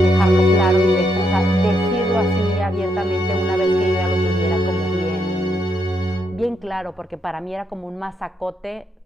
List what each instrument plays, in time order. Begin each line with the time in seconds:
Already playing: cello section F#2, viola section F#4, violin section B4 D5 F#5
1.20 viola section G#4
2.78 cello section F#2, viola section F#4, violin section A4 C#5 F#5